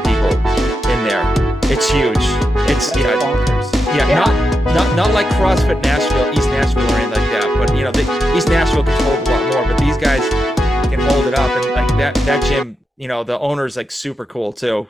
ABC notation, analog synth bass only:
X:1
M:4/4
L:1/16
Q:1/4=114
K:G#phr
V:1 name="Analog synth bass" clef=bass
F,,, F,,, z F,,, F,,, z F,,, z2 F,,, F,,, z F,,, z F,,, z | G,,, G,,, z G,,, G,,, z G,,, z2 G,,, G,,, z G,,, z A,,, z | B,,, B,,, z B,,, B,,, z B,,, z2 B,,, B,,, z B,,, z F,,, z | G,,, G,,, z G,,, G,,, z G,,, z2 G,,, G,,, z G,,, z E,,, z |
F,,, F,,, z F,,, F,,, z F,,, z2 F,,, F,,, z F,,, z F,,, z | G,,, G,,, z G,,, G,,, z G,,, z2 G,,, G,,, z G,,, z E,,, z |]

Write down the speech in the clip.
people in there it's huge it's That's yeah bonkers. yeah, Yeah. not not not like CrossFit Nashville, East Nashville, or anything like that. But you know, the East Nashville could hold a lot more, but these guys can hold it up. And like that that gym, you know, the owner's like super cool too.